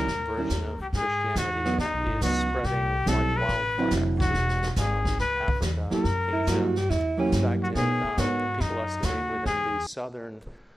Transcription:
Already playing: muted trumpet A#4
0.07 upright bass D#2, brush sweep, kick, snare
0.37 hollow-body jazz guitar D#3 G3 C#4 E4
0.50 upright bass E2, kick, snare, hi-hat pedal
0.64 upright bass D#2
0.78 upright bass C#2, muted trumpet G4
0.93 upright bass G#2, muted trumpet G#4, brush sweep, kick, snare
1.36 upright bass E2, muted trumpet F#4, kick, snare, hi-hat pedal
1.65 hollow-body jazz guitar F#3 B3 D#4, snare
1.78 upright bass D#2, muted trumpet D#4, brush sweep, kick, snare
1.93 upright bass B1
2.06 upright bass G#1
2.21 upright bass C#2, hollow-body jazz guitar F#3 B3 D#4, muted trumpet F#4, kick, snare, hi-hat pedal
2.64 upright bass C2, muted trumpet G4, brush sweep, kick, snare
3.06 upright bass B1, hollow-body jazz guitar G3 C4 E4, muted trumpet A4, kick, snare, hi-hat pedal
3.37 muted trumpet B4
3.49 upright bass A1, brush sweep, kick, snare
3.78 hollow-body jazz guitar D3 F#3 C4 E4
3.91 upright bass F1, kick, snare, hi-hat pedal
4.20 muted trumpet F#4, kick, snare
4.34 upright bass E1, brush sweep, kick, snare
4.49 snare
4.62 snare
4.76 upright bass G#1, muted trumpet G#4, kick, snare, hi-hat pedal
5.05 kick, snare
5.19 upright bass C#2, muted trumpet B4, brush sweep, kick, snare
5.48 muted upright bass stroke, kick
5.62 upright bass E2, kick, snare, hi-hat pedal
5.90 hollow-body jazz guitar F#3 A#3 E4 G4, muted trumpet A#4, muted upright bass stroke, snare
6.04 upright bass F#2, brush sweep, kick, snare
6.33 alto saxophone E4
6.47 upright bass G2, hollow-body jazz guitar F#3 A#3 E4 G4, alto saxophone F#4, kick, snare, hi-hat pedal
6.76 alto saxophone G4, snare
6.90 upright bass E2, alto saxophone E4, brush sweep, kick, snare
7.17 hollow-body jazz guitar F#3 A#3 E4 G4, alto saxophone C#4
7.32 upright bass G2, kick, snare, hi-hat pedal
7.63 muted trumpet F#4
7.75 upright bass B2, hollow-body jazz guitar B3 D#4 A#4 C#5, muted trumpet G#4, brush sweep, kick, snare
8.04 muted upright bass stroke
8.17 upright bass G#2, hollow-body jazz guitar B3 D#4 A#4 C#5, muted trumpet F#4, kick, snare, hi-hat pedal
8.60 upright bass F#2, muted trumpet D#4, brush sweep, kick, snare
9.02 upright bass D#2, muted trumpet F#4, kick, snare, hi-hat pedal
9.46 upright bass E2, muted trumpet G#4, brush sweep, kick, snare

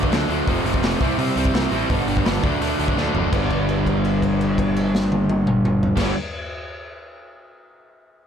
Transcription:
Already playing: overdriven electric guitar D3 F#3 A3 D4
0.03 kick
0.11 picked electric bass D2, overdriven electric guitar D3 F#3 A3 D4, snare, open hi-hat
0.29 picked electric bass D2, overdriven electric guitar D3 F#3 A3 D4, open hi-hat
0.47 picked electric bass F1, overdriven electric guitar F2 C3 F3 A3 C4, kick, open hi-hat
0.64 picked electric bass F1, overdriven electric guitar F2 C3 F3 A3 C4, open hi-hat
0.74 kick
0.82 picked electric bass F1, overdriven electric guitar F2 C3 F3 A3 C4, snare, open hi-hat
1.00 picked electric bass C2, overdriven electric guitar C3 G3 C4 E4, kick, open hi-hat
1.17 overdriven electric guitar C3 G3 C4 E4, picked electric bass C3, open hi-hat
1.36 picked electric bass C2, overdriven electric guitar C3 G3 C4 E4, open hi-hat
1.45 kick
1.53 picked electric bass C2, overdriven electric guitar C3 G3 C4 E4, snare, open hi-hat
1.71 picked electric bass A1, overdriven electric guitar C3 G3 C4 E4, open hi-hat
1.89 picked electric bass G1, overdriven electric guitar G2 D3 G3 B3 D4, kick, open hi-hat
2.07 picked electric bass G1, overdriven electric guitar G2 D3 G3 B3 D4, open hi-hat
2.17 kick
2.25 picked electric bass G1, overdriven electric guitar G2 D3 G3 B3 D4, snare, open hi-hat
2.43 picked electric bass D2, overdriven electric guitar D3 F#3 A3 D4, kick, open hi-hat
2.61 picked electric bass D2, overdriven electric guitar D3 F#3 A3 D4, open hi-hat
2.78 picked electric bass D2, overdriven electric guitar D3 F#3 A3 D4, open hi-hat
2.88 kick
2.96 picked electric bass D2, overdriven electric guitar D3 F#3 A3 D4, snare
3.14 picked electric bass F#1, overdriven electric guitar D3 F#3 A3 D4, floor tom
3.31 picked electric bass G1, overdriven electric guitar G2 D3 G3 B3 D4, kick, crash
3.50 kick, crash
3.69 crash
3.87 kick, crash
4.05 crash
4.22 kick, crash
4.41 crash
4.58 kick, crash
4.76 crash
4.95 snare
5.12 high tom
5.29 high tom
5.47 mid tom
5.65 mid tom
5.83 floor tom
5.96 picked electric bass G1, overdriven electric guitar G2 D3 G3 B3, kick, snare, crash
6.00 overdriven electric guitar D4

